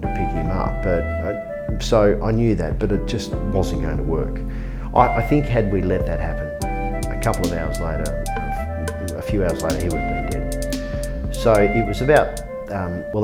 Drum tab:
HH |----------------|----------------|----------------|----------------|
SD |----------------|----------------|----------------|----------------|

HH |x---x-xxx--x--x-|x-----x-x---xxxx|x---x-xxx--x--x-|x-----x-x-------|
SD |--------o-------|-r----r-------o-|--------o-------|------r---------|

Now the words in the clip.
to pick him up. But uh, so I knew that, but it just wasn't going to work. I, I think had we let that happen, a couple of hours later, a few hours later, he would have been dead. So it was about, um, well,